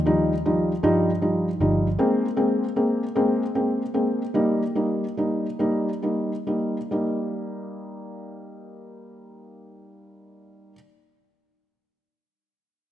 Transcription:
0, 0, Header, 1, 3, 480
1, 0, Start_track
1, 0, Key_signature, -3, "major"
1, 0, Tempo, 774194
1, 1231, Time_signature, 6, 3, 24, 8
1, 2199, Tempo, 811908
1, 3159, Tempo, 868307
1, 4119, Tempo, 906344
1, 7299, End_track
2, 0, Start_track
2, 0, Title_t, "Felt piano"
2, 0, Program_c, 0, 0
2, 35, Note_on_c, 0, 53, 59
2, 39, Note_on_c, 0, 55, 58
2, 40, Note_on_c, 0, 63, 73
2, 198, Note_off_c, 0, 53, 0
2, 200, Note_off_c, 0, 55, 0
2, 201, Note_off_c, 0, 63, 0
2, 282, Note_on_c, 0, 53, 60
2, 283, Note_on_c, 0, 55, 57
2, 285, Note_on_c, 0, 63, 62
2, 441, Note_off_c, 0, 53, 0
2, 441, Note_off_c, 0, 55, 0
2, 442, Note_off_c, 0, 63, 0
2, 515, Note_on_c, 0, 53, 75
2, 518, Note_on_c, 0, 55, 69
2, 519, Note_on_c, 0, 63, 83
2, 676, Note_off_c, 0, 53, 0
2, 678, Note_off_c, 0, 55, 0
2, 678, Note_off_c, 0, 63, 0
2, 753, Note_on_c, 0, 53, 54
2, 757, Note_on_c, 0, 55, 45
2, 757, Note_on_c, 0, 63, 58
2, 915, Note_off_c, 0, 53, 0
2, 917, Note_off_c, 0, 55, 0
2, 917, Note_off_c, 0, 63, 0
2, 995, Note_on_c, 0, 53, 55
2, 995, Note_on_c, 0, 55, 54
2, 998, Note_on_c, 0, 63, 65
2, 1155, Note_off_c, 0, 53, 0
2, 1155, Note_off_c, 0, 55, 0
2, 1157, Note_off_c, 0, 63, 0
2, 1231, Note_on_c, 0, 56, 68
2, 1234, Note_on_c, 0, 58, 61
2, 1236, Note_on_c, 0, 60, 77
2, 1393, Note_off_c, 0, 56, 0
2, 1395, Note_off_c, 0, 58, 0
2, 1395, Note_off_c, 0, 60, 0
2, 1467, Note_on_c, 0, 56, 62
2, 1470, Note_on_c, 0, 60, 66
2, 1472, Note_on_c, 0, 58, 54
2, 1631, Note_off_c, 0, 56, 0
2, 1633, Note_off_c, 0, 60, 0
2, 1634, Note_off_c, 0, 58, 0
2, 1713, Note_on_c, 0, 56, 55
2, 1713, Note_on_c, 0, 58, 55
2, 1716, Note_on_c, 0, 60, 57
2, 1875, Note_off_c, 0, 56, 0
2, 1876, Note_off_c, 0, 58, 0
2, 1877, Note_off_c, 0, 60, 0
2, 1956, Note_on_c, 0, 56, 71
2, 1957, Note_on_c, 0, 58, 60
2, 1962, Note_on_c, 0, 60, 69
2, 2119, Note_off_c, 0, 56, 0
2, 2120, Note_off_c, 0, 58, 0
2, 2123, Note_off_c, 0, 60, 0
2, 2201, Note_on_c, 0, 56, 55
2, 2201, Note_on_c, 0, 58, 43
2, 2203, Note_on_c, 0, 60, 60
2, 2358, Note_off_c, 0, 56, 0
2, 2358, Note_off_c, 0, 58, 0
2, 2359, Note_off_c, 0, 60, 0
2, 2431, Note_on_c, 0, 58, 49
2, 2433, Note_on_c, 0, 56, 54
2, 2434, Note_on_c, 0, 60, 61
2, 2593, Note_off_c, 0, 58, 0
2, 2594, Note_off_c, 0, 56, 0
2, 2594, Note_off_c, 0, 60, 0
2, 2668, Note_on_c, 0, 55, 67
2, 2672, Note_on_c, 0, 58, 60
2, 2672, Note_on_c, 0, 63, 71
2, 2832, Note_off_c, 0, 55, 0
2, 2834, Note_off_c, 0, 58, 0
2, 2834, Note_off_c, 0, 63, 0
2, 2912, Note_on_c, 0, 55, 54
2, 2914, Note_on_c, 0, 58, 49
2, 2916, Note_on_c, 0, 63, 55
2, 3078, Note_off_c, 0, 55, 0
2, 3079, Note_off_c, 0, 58, 0
2, 3080, Note_off_c, 0, 63, 0
2, 3160, Note_on_c, 0, 55, 50
2, 3162, Note_on_c, 0, 58, 45
2, 3166, Note_on_c, 0, 63, 58
2, 3316, Note_off_c, 0, 55, 0
2, 3317, Note_off_c, 0, 58, 0
2, 3319, Note_off_c, 0, 63, 0
2, 3392, Note_on_c, 0, 58, 53
2, 3393, Note_on_c, 0, 55, 59
2, 3397, Note_on_c, 0, 63, 65
2, 3551, Note_off_c, 0, 58, 0
2, 3552, Note_off_c, 0, 55, 0
2, 3554, Note_off_c, 0, 63, 0
2, 3630, Note_on_c, 0, 55, 42
2, 3633, Note_on_c, 0, 58, 44
2, 3635, Note_on_c, 0, 63, 54
2, 3793, Note_off_c, 0, 55, 0
2, 3794, Note_off_c, 0, 58, 0
2, 3795, Note_off_c, 0, 63, 0
2, 3876, Note_on_c, 0, 55, 48
2, 3876, Note_on_c, 0, 58, 43
2, 3879, Note_on_c, 0, 63, 53
2, 4040, Note_off_c, 0, 55, 0
2, 4040, Note_off_c, 0, 58, 0
2, 4041, Note_off_c, 0, 63, 0
2, 4120, Note_on_c, 0, 55, 53
2, 4124, Note_on_c, 0, 58, 49
2, 4126, Note_on_c, 0, 63, 55
2, 6142, Note_off_c, 0, 55, 0
2, 6146, Note_off_c, 0, 58, 0
2, 6147, Note_off_c, 0, 63, 0
2, 7299, End_track
3, 0, Start_track
3, 0, Title_t, "Picked electric bass"
3, 0, Program_c, 1, 34
3, 0, Note_on_c, 1, 39, 75
3, 491, Note_off_c, 1, 39, 0
3, 519, Note_on_c, 1, 43, 62
3, 969, Note_off_c, 1, 43, 0
3, 995, Note_on_c, 1, 31, 64
3, 1218, Note_off_c, 1, 31, 0
3, 7299, End_track
0, 0, End_of_file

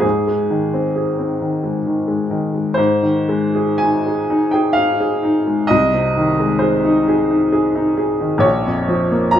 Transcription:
0, 0, Header, 1, 2, 480
1, 0, Start_track
1, 0, Key_signature, -4, "major"
1, 0, Tempo, 913242
1, 17, Time_signature, 3, 2, 24, 8
1, 1457, Tempo, 1039861
1, 1937, Tempo, 949367
1, 2897, Tempo, 907716
1, 4844, End_track
2, 0, Start_track
2, 0, Title_t, "Upright piano"
2, 0, Program_c, 0, 0
2, 0, Control_c, 0, 64, 127
2, 0, Note_on_c, 0, 44, 49
2, 0, Note_on_c, 0, 68, 58
2, 27, Control_c, 0, 64, 0
2, 135, Control_c, 0, 64, 127
2, 143, Note_on_c, 0, 56, 32
2, 264, Note_on_c, 0, 51, 39
2, 337, Note_off_c, 0, 56, 0
2, 387, Note_on_c, 0, 60, 34
2, 457, Note_off_c, 0, 51, 0
2, 495, Note_off_c, 0, 68, 0
2, 503, Note_on_c, 0, 68, 31
2, 578, Note_off_c, 0, 60, 0
2, 624, Note_on_c, 0, 60, 34
2, 695, Note_off_c, 0, 68, 0
2, 743, Note_on_c, 0, 51, 33
2, 814, Note_off_c, 0, 60, 0
2, 858, Note_on_c, 0, 56, 30
2, 931, Note_off_c, 0, 51, 0
2, 979, Note_on_c, 0, 51, 32
2, 1046, Note_off_c, 0, 56, 0
2, 1091, Note_on_c, 0, 56, 33
2, 1166, Note_off_c, 0, 51, 0
2, 1211, Note_on_c, 0, 51, 36
2, 1283, Note_off_c, 0, 56, 0
2, 1335, Note_on_c, 0, 56, 28
2, 1406, Note_off_c, 0, 51, 0
2, 1423, Note_off_c, 0, 44, 0
2, 1441, Note_on_c, 0, 72, 69
2, 1457, Note_on_c, 0, 44, 56
2, 1458, Note_off_c, 0, 56, 0
2, 1467, Control_c, 0, 64, 0
2, 1572, Control_c, 0, 64, 127
2, 1575, Note_on_c, 0, 51, 36
2, 1695, Note_on_c, 0, 56, 45
2, 1769, Note_off_c, 0, 51, 0
2, 1816, Note_on_c, 0, 68, 37
2, 1890, Note_off_c, 0, 56, 0
2, 1922, Note_on_c, 0, 80, 63
2, 1929, Note_off_c, 0, 72, 0
2, 1938, Note_on_c, 0, 63, 35
2, 2013, Note_off_c, 0, 68, 0
2, 2064, Note_on_c, 0, 68, 38
2, 2138, Note_off_c, 0, 63, 0
2, 2184, Note_on_c, 0, 63, 47
2, 2256, Note_off_c, 0, 68, 0
2, 2291, Note_on_c, 0, 79, 58
2, 2296, Note_off_c, 0, 80, 0
2, 2304, Note_on_c, 0, 68, 42
2, 2374, Note_off_c, 0, 63, 0
2, 2401, Note_on_c, 0, 77, 70
2, 2416, Note_off_c, 0, 79, 0
2, 2420, Note_on_c, 0, 63, 43
2, 2494, Note_off_c, 0, 68, 0
2, 2540, Note_on_c, 0, 68, 40
2, 2611, Note_off_c, 0, 63, 0
2, 2654, Note_on_c, 0, 63, 38
2, 2731, Note_off_c, 0, 68, 0
2, 2773, Note_on_c, 0, 56, 32
2, 2847, Note_off_c, 0, 63, 0
2, 2877, Note_off_c, 0, 44, 0
2, 2878, Note_on_c, 0, 75, 79
2, 2886, Note_off_c, 0, 77, 0
2, 2893, Note_on_c, 0, 36, 56
2, 2894, Note_off_c, 0, 56, 0
2, 2907, Control_c, 0, 64, 0
2, 2996, Control_c, 0, 64, 127
2, 3018, Note_on_c, 0, 48, 42
2, 3139, Note_on_c, 0, 51, 49
2, 3212, Note_off_c, 0, 48, 0
2, 3259, Note_on_c, 0, 56, 41
2, 3333, Note_off_c, 0, 51, 0
2, 3361, Note_on_c, 0, 72, 56
2, 3371, Note_off_c, 0, 75, 0
2, 3377, Note_on_c, 0, 68, 37
2, 3453, Note_off_c, 0, 56, 0
2, 3497, Note_on_c, 0, 63, 45
2, 3571, Note_off_c, 0, 68, 0
2, 3620, Note_on_c, 0, 68, 49
2, 3691, Note_off_c, 0, 63, 0
2, 3739, Note_on_c, 0, 63, 42
2, 3812, Note_off_c, 0, 68, 0
2, 3856, Note_on_c, 0, 68, 47
2, 3930, Note_off_c, 0, 63, 0
2, 3976, Note_on_c, 0, 63, 47
2, 4049, Note_off_c, 0, 68, 0
2, 4088, Note_off_c, 0, 72, 0
2, 4094, Note_on_c, 0, 68, 41
2, 4168, Note_off_c, 0, 63, 0
2, 4216, Note_on_c, 0, 51, 39
2, 4288, Note_off_c, 0, 68, 0
2, 4308, Note_on_c, 0, 34, 62
2, 4315, Note_off_c, 0, 36, 0
2, 4320, Note_on_c, 0, 73, 74
2, 4337, Note_off_c, 0, 51, 0
2, 4349, Control_c, 0, 64, 0
2, 4451, Control_c, 0, 64, 127
2, 4458, Note_on_c, 0, 41, 40
2, 4574, Note_on_c, 0, 53, 50
2, 4650, Note_off_c, 0, 41, 0
2, 4696, Note_on_c, 0, 58, 47
2, 4767, Note_off_c, 0, 53, 0
2, 4802, Note_on_c, 0, 82, 80
2, 4808, Note_off_c, 0, 73, 0
2, 4818, Note_on_c, 0, 65, 49
2, 4844, Note_off_c, 0, 34, 0
2, 4844, Note_off_c, 0, 58, 0
2, 4844, Note_off_c, 0, 65, 0
2, 4844, Note_off_c, 0, 82, 0
2, 4844, End_track
0, 0, End_of_file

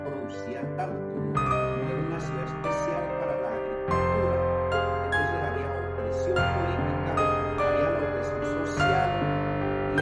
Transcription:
0, 0, Header, 1, 2, 480
1, 0, Start_track
1, 0, Key_signature, -3, "minor"
1, 0, Tempo, 1075269
1, 627, Time_signature, 6, 3, 24, 8
1, 627, Tempo, 843882
1, 2067, Tempo, 808625
1, 5671, End_track
2, 0, Start_track
2, 0, Title_t, "Grand piano"
2, 0, Program_c, 0, 0
2, 0, Control_c, 0, 64, 127
2, 0, Note_on_c, 0, 43, 61
2, 0, Note_on_c, 0, 50, 38
2, 0, Note_on_c, 0, 62, 46
2, 0, Note_on_c, 0, 71, 45
2, 0, Note_on_c, 0, 74, 47
2, 0, Note_on_c, 0, 79, 83
2, 23, Note_off_c, 0, 74, 0
2, 23, Note_on_c, 0, 74, 46
2, 101, Note_off_c, 0, 62, 0
2, 150, Note_off_c, 0, 71, 0
2, 150, Note_on_c, 0, 71, 43
2, 229, Note_off_c, 0, 74, 0
2, 280, Note_off_c, 0, 50, 0
2, 280, Note_on_c, 0, 50, 42
2, 355, Note_off_c, 0, 71, 0
2, 403, Note_off_c, 0, 79, 0
2, 403, Note_on_c, 0, 55, 41
2, 479, Note_off_c, 0, 50, 0
2, 522, Note_on_c, 0, 50, 44
2, 585, Note_off_c, 0, 55, 0
2, 595, Note_off_c, 0, 43, 0
2, 601, Note_on_c, 0, 36, 72
2, 611, Note_on_c, 0, 87, 102
2, 626, Note_off_c, 0, 50, 0
2, 637, Control_c, 0, 64, 0
2, 658, Note_off_c, 0, 87, 0
2, 660, Note_on_c, 0, 86, 81
2, 685, Note_on_c, 0, 87, 100
2, 692, Note_on_c, 0, 75, 70
2, 705, Note_off_c, 0, 86, 0
2, 745, Control_c, 0, 64, 127
2, 865, Note_on_c, 0, 51, 49
2, 1096, Note_on_c, 0, 67, 58
2, 1248, Note_off_c, 0, 51, 0
2, 1316, Note_off_c, 0, 75, 0
2, 1329, Note_on_c, 0, 86, 94
2, 1335, Note_off_c, 0, 87, 0
2, 1335, Note_on_c, 0, 74, 71
2, 1343, Note_on_c, 0, 63, 58
2, 1488, Note_off_c, 0, 67, 0
2, 1589, Note_on_c, 0, 72, 60
2, 1733, Note_off_c, 0, 63, 0
2, 1828, Note_on_c, 0, 67, 56
2, 1972, Note_off_c, 0, 72, 0
2, 2028, Note_off_c, 0, 36, 0
2, 2034, Note_on_c, 0, 41, 75
2, 2038, Note_off_c, 0, 74, 0
2, 2051, Note_on_c, 0, 84, 97
2, 2057, Note_on_c, 0, 29, 74
2, 2058, Note_off_c, 0, 86, 0
2, 2058, Note_on_c, 0, 72, 76
2, 2065, Note_off_c, 0, 67, 0
2, 2077, Control_c, 0, 64, 0
2, 2160, Control_c, 0, 64, 127
2, 2302, Note_on_c, 0, 53, 50
2, 2514, Note_off_c, 0, 72, 0
2, 2530, Note_on_c, 0, 89, 96
2, 2534, Note_on_c, 0, 77, 68
2, 2535, Note_off_c, 0, 84, 0
2, 2544, Note_on_c, 0, 68, 64
2, 2684, Note_off_c, 0, 53, 0
2, 2762, Note_off_c, 0, 77, 0
2, 2772, Note_on_c, 0, 92, 104
2, 2778, Note_off_c, 0, 89, 0
2, 2780, Note_on_c, 0, 80, 74
2, 2785, Note_on_c, 0, 65, 60
2, 2932, Note_off_c, 0, 68, 0
2, 3029, Note_on_c, 0, 68, 59
2, 3177, Note_off_c, 0, 65, 0
2, 3279, Note_on_c, 0, 60, 61
2, 3421, Note_off_c, 0, 68, 0
2, 3478, Note_off_c, 0, 41, 0
2, 3489, Note_off_c, 0, 29, 0
2, 3492, Note_off_c, 0, 80, 0
2, 3507, Note_on_c, 0, 89, 116
2, 3512, Note_off_c, 0, 92, 0
2, 3513, Note_on_c, 0, 77, 85
2, 3514, Note_on_c, 0, 29, 76
2, 3521, Note_off_c, 0, 60, 0
2, 3523, Note_on_c, 0, 41, 80
2, 3528, Control_c, 0, 64, 0
2, 3615, Control_c, 0, 64, 127
2, 3759, Note_on_c, 0, 50, 56
2, 3970, Note_off_c, 0, 77, 0
2, 3988, Note_on_c, 0, 87, 107
2, 3990, Note_off_c, 0, 89, 0
2, 3995, Note_on_c, 0, 75, 78
2, 4003, Note_on_c, 0, 68, 69
2, 4141, Note_off_c, 0, 50, 0
2, 4220, Note_off_c, 0, 75, 0
2, 4232, Note_on_c, 0, 86, 104
2, 4234, Note_off_c, 0, 87, 0
2, 4240, Note_on_c, 0, 74, 79
2, 4248, Note_on_c, 0, 62, 73
2, 4387, Note_off_c, 0, 68, 0
2, 4489, Note_on_c, 0, 68, 65
2, 4630, Note_off_c, 0, 62, 0
2, 4729, Note_on_c, 0, 62, 68
2, 4867, Note_off_c, 0, 68, 0
2, 4932, Note_off_c, 0, 29, 0
2, 4934, Note_on_c, 0, 31, 95
2, 4935, Note_off_c, 0, 74, 0
2, 4936, Note_off_c, 0, 41, 0
2, 4952, Note_on_c, 0, 89, 127
2, 4955, Note_off_c, 0, 86, 0
2, 4958, Note_on_c, 0, 77, 106
2, 4962, Note_off_c, 0, 62, 0
2, 4967, Control_c, 0, 64, 0
2, 5053, Control_c, 0, 64, 127
2, 5201, Note_on_c, 0, 50, 61
2, 5436, Note_on_c, 0, 67, 68
2, 5575, Note_off_c, 0, 50, 0
2, 5644, Note_off_c, 0, 77, 0
2, 5653, Note_on_c, 0, 91, 111
2, 5664, Note_off_c, 0, 89, 0
2, 5671, Note_off_c, 0, 31, 0
2, 5671, Note_off_c, 0, 67, 0
2, 5671, Note_off_c, 0, 91, 0
2, 5671, End_track
0, 0, End_of_file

